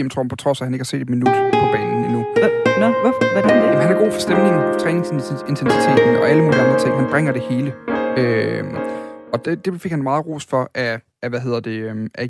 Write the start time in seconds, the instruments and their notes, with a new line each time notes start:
1.26 nylon-string guitar G4
1.53 nylon-string guitar G#4
2.36 nylon-string guitar A#4
2.66 nylon-string guitar C5
3.21 nylon-string guitar C5
3.44 grand piano G#3 D#4
3.48 grand piano F4 G4 C5, nylon-string guitar D#5
4.27 grand piano G#3 D#4 F4
4.33 grand piano G4 C5
5.66 grand piano A#3 C#4, nylon-string guitar G#4
5.70 grand piano D#4 G#4 C5
5.97 nylon-string guitar A#4
6.49 grand piano A#3 C#4 D#4, nylon-string guitar C5
6.55 grand piano G#4 C5
7.88 grand piano A#3 C#4 D#4
7.93 grand piano G#4 C5
8.73 grand piano A#3 C#4 D#4 G#4 C5
9.27 grand piano A#3 C#4 D#4
9.33 grand piano G#4 C5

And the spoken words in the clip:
EM-truppen, på trods af, at han ikke har set et minut på banen endnu. Hva- Nå, hvor, hvordan det? Jamen, han er god for stemningen og for træningsintensiteten og alle mulige andre ting. Han bringer det hele. Øh, og det, det fik han meget ros for af, af hvad hedder det, øh, af